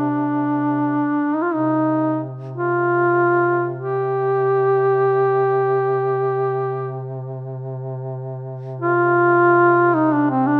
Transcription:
0.00 1.33 C3 soft
0.00 1.36 D4 medium
1.34 1.43 D#4 medium
1.42 1.55 F4 medium
1.50 10.59 C3 soft
1.50 2.22 D#4 medium
2.56 3.73 F4 medium
3.78 7.20 G4 medium
8.81 9.96 F4 medium
9.94 10.15 D#4 medium
10.13 10.30 D4 medium
10.30 10.48 C4 medium
10.46 10.59 D4 medium

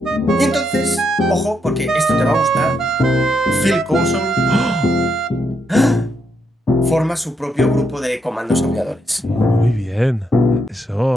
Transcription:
0.06 0.16 D#5 medium
0.11 0.17 D2 soft
0.16 0.22 D#2 medium
0.21 0.28 E2 medium
0.27 0.47 F2 medium
0.27 0.47 F3 medium
0.27 0.47 G#3 medium
0.27 0.47 C#4 soft
0.27 0.47 G#4 medium
0.27 0.52 C#5 medium
0.52 0.94 F5 medium
0.73 0.93 F2 soft
0.73 0.92 F3 soft
0.73 0.92 G#3 soft
0.73 0.93 C#4 soft
0.73 0.92 G#4 soft
0.98 1.18 G#5 medium
1.18 1.38 F2 medium
1.18 1.38 F3 medium
1.18 1.38 G#3 medium
1.18 1.38 C4 soft
1.18 1.38 G4 medium
1.18 1.30 G5 medium
1.64 1.83 C2 soft
1.64 1.83 C3 soft
1.64 1.83 F3 soft
1.64 1.83 G#3 soft
1.64 1.84 C4 soft
1.64 1.84 G4 soft
1.88 2.23 D#5 medium
2.09 2.29 A#1 medium
2.09 2.29 A#2 medium
2.09 2.28 C#3 medium
2.09 2.28 F3 medium
2.09 2.29 A#3 medium
2.09 2.29 F4 medium
2.25 2.32 D#5 medium
2.33 2.75 C#5 medium
2.54 2.74 F1 soft
2.54 2.74 F2 soft
2.54 2.74 C#3 soft
2.54 2.74 F3 soft
2.54 2.74 A#3 soft
2.54 2.74 F4 soft
2.80 3.02 F5 medium
2.99 3.19 C2 medium
2.99 3.19 C3 medium
2.99 3.19 G3 medium
2.99 3.19 A#3 medium
2.99 3.20 E4 medium
2.99 3.72 C5 medium
3.46 3.65 G1 soft
3.46 3.65 G2 soft
3.46 3.65 C3 soft
3.46 3.65 G3 soft
3.46 3.65 A#3 soft
3.46 3.66 E4 soft
3.71 3.81 E5 medium
3.91 4.11 F2 medium
3.91 4.11 C3 medium
3.91 4.11 F3 medium
3.91 4.11 G#3 medium
3.91 4.11 F4 medium
3.91 5.27 F5 medium
4.36 4.56 C2 soft
4.36 4.56 C3 soft
4.36 4.56 F3 soft
4.36 4.56 G#3 soft
4.36 4.57 F4 soft
4.83 5.03 F2 medium
4.83 5.03 C3 soft
4.83 5.03 F3 medium
4.83 5.03 G#3 soft
4.83 5.03 F4 medium
5.30 5.49 C2 soft
5.30 5.50 C3 soft
5.30 5.49 F3 soft
5.30 5.49 G#3 soft
5.30 5.50 F4 soft
5.75 5.95 A#1 medium
5.75 5.95 A#2 medium
5.75 5.94 C#3 medium
5.75 5.94 F3 medium
5.75 5.95 A#3 medium
5.75 5.95 F4 medium
6.67 6.87 C2 medium
6.67 6.87 C3 medium
6.67 6.87 F3 medium
6.67 6.87 G3 medium
6.67 6.87 F4 medium
7.58 7.78 C2 medium
7.58 7.78 C3 medium
7.58 7.78 G#3 medium
7.58 7.78 A#3 medium
7.58 7.78 D#4 medium
8.50 8.70 F2 medium
8.50 8.69 C3 medium
8.50 8.69 F3 medium
8.50 8.70 G#3 medium
8.50 8.70 F4 medium
9.24 9.30 G1 soft
9.29 9.35 G#1 medium
9.35 9.41 A1 medium
9.40 9.60 A#1 medium
9.40 9.60 A#2 medium
9.40 9.60 C#3 medium
9.40 9.60 F3 medium
9.40 9.60 A#3 medium
9.40 9.60 F4 medium
10.32 10.51 B1 medium
10.32 10.51 B2 medium
10.32 10.51 D3 medium
10.32 10.51 G3 medium
10.32 10.51 B3 medium
10.32 10.52 F4 medium

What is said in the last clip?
Y entonces, ojo, porque esto te va a gustar. Phil Coulson ¡Oh! forma su propio grupo de comandos aulladores. Muy bien. Eso.